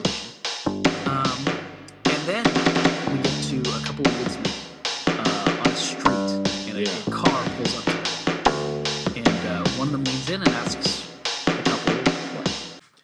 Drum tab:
HH |o---o---o---o-------o---ooooo---|o---o-x-o---o---o---o---o---o---|o---o---o---o---o---o---o---o---|o---o-x-o---o---o---o---o---o---|
SD |--------o-----o-----o---ooooo---|--------o---------o-o-o-o-------|--------o-----o---o-o-------o---|--------o---------o-o-o-o-------|
BD |o---------o-o-------------------|o---------o-o---------------o---|o---------o-o-------------o-----|o---------o-o---------------o---|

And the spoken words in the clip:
station. Um, and then we get to a couple of woodsmen uh, on a street, and a, Yeah. a car pulls up to them. And uh, one of them leans in and asks the couple, "What?